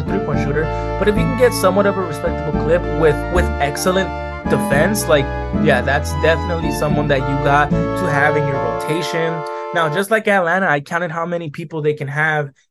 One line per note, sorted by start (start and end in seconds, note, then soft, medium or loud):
0.05 0.29 A1 medium
0.05 0.23 D3 medium
0.05 0.23 A3 medium
0.05 0.29 D4 soft
0.05 0.23 D4 medium
0.05 0.29 F4 soft
0.05 0.23 F4 medium
0.05 0.29 A4 soft
0.05 1.13 A4 soft
0.05 0.61 D5 soft
0.05 0.20 F5 medium
0.32 1.11 A1 medium
0.32 0.42 D3 medium
0.32 0.42 A3 medium
0.32 0.42 D4 medium
0.32 1.11 D4 medium
0.32 0.42 F4 medium
0.32 1.12 F4 medium
0.32 1.12 A4 medium
0.32 0.47 G5 medium
0.62 1.12 D5 medium
0.62 1.12 F5 medium
0.62 1.16 A5 medium
1.15 2.20 A1 medium
1.15 1.24 E3 medium
1.15 1.24 A3 medium
1.15 2.20 C#4 medium
1.15 1.25 C#4 medium
1.15 2.20 E4 medium
1.15 1.25 E4 medium
1.15 2.20 A4 medium
1.15 2.22 E5 medium
1.15 2.22 A5 medium
1.15 1.68 C#6 medium
2.00 3.04 A4 soft
2.00 2.81 D5 soft
2.00 2.50 F5 medium
2.25 2.49 D2 medium
2.25 2.42 D3 medium
2.25 2.42 A3 medium
2.25 2.49 D4 soft
2.25 2.43 D4 soft
2.25 2.49 F4 soft
2.25 2.43 F4 medium
2.25 2.49 A4 soft
2.52 3.31 A1 medium
2.52 2.62 D3 medium
2.52 2.62 A3 medium
2.52 3.31 D4 medium
2.52 2.62 D4 medium
2.52 3.31 F4 medium
2.52 2.62 F4 medium
2.52 3.31 A4 medium
2.52 2.67 G5 medium
2.83 3.35 D5 medium
2.83 3.35 F5 medium
2.83 3.24 A5 medium
3.22 3.36 A#5 medium
3.34 4.39 D2 medium
3.34 3.44 D3 medium
3.34 3.44 A3 medium
3.34 4.39 D4 medium
3.34 3.44 D4 medium
3.34 4.39 F4 medium
3.34 3.44 F4 medium
3.34 4.39 A4 medium
3.34 3.90 D5 medium
3.34 3.90 F5 medium
3.34 3.78 A5 medium
3.77 3.89 G5 medium
3.91 4.42 D5 medium
3.91 4.42 F5 medium
3.91 4.33 A5 medium
4.32 4.38 C6 medium
4.44 4.67 E2 medium
4.44 4.61 B2 medium
4.44 4.61 D3 medium
4.44 4.61 G#3 medium
4.44 4.62 B3 medium
4.44 4.67 D4 soft
4.44 4.67 E4 soft
4.44 4.62 E4 medium
4.44 4.67 G#4 medium
4.44 4.99 D5 medium
4.44 4.98 G#5 medium
4.44 4.87 B5 medium
4.71 5.49 B1 medium
4.71 4.80 B2 medium
4.71 4.80 D3 medium
4.71 4.81 G#3 medium
4.71 4.81 B3 medium
4.71 5.49 D4 medium
4.71 5.49 E4 medium
4.71 4.81 E4 medium
4.71 5.49 G#4 medium
4.87 4.92 A5 medium
5.00 5.54 B4 medium
5.00 6.04 D5 medium
5.00 5.41 G#5 medium
5.41 5.53 F#5 medium
5.53 6.57 E2 medium
5.53 5.62 B2 medium
5.53 5.62 D3 medium
5.53 5.62 G#3 medium
5.53 5.63 B3 medium
5.53 6.56 D4 medium
5.53 6.57 E4 medium
5.53 5.63 E4 medium
5.53 6.56 G#4 medium
5.53 6.59 G#4 medium
5.53 6.59 B4 medium
5.53 6.32 E5 medium
6.07 6.58 B5 medium
6.62 6.85 A1 medium
6.62 6.79 D3 soft
6.62 6.79 A3 medium
6.62 6.85 D4 soft
6.62 6.79 D4 medium
6.62 6.85 F4 soft
6.62 6.79 F4 medium
6.62 6.85 A4 medium
6.62 7.00 A5 medium
6.89 7.67 A1 medium
6.89 6.98 D3 medium
6.89 6.98 A3 medium
6.89 7.66 D4 medium
6.89 6.98 D4 medium
6.89 7.66 F4 medium
6.89 6.99 F4 medium
6.89 7.66 A4 medium
7.18 7.68 A4 medium
7.18 7.57 D5 medium
7.18 7.56 F5 medium
7.59 7.64 D5 medium
7.70 8.74 A1 medium
7.70 7.79 E3 medium
7.70 7.80 A3 medium
7.70 8.74 C#4 medium
7.70 7.80 C#4 medium
7.70 8.74 E4 medium
7.70 7.80 E4 medium
7.70 8.74 A4 medium
7.70 8.51 A4 medium
7.70 8.76 C#5 medium
7.70 8.10 E5 medium
8.13 8.19 F5 medium
8.26 8.38 E5 medium
8.53 10.01 F4 medium
8.53 10.01 A4 medium
8.53 10.01 D5 medium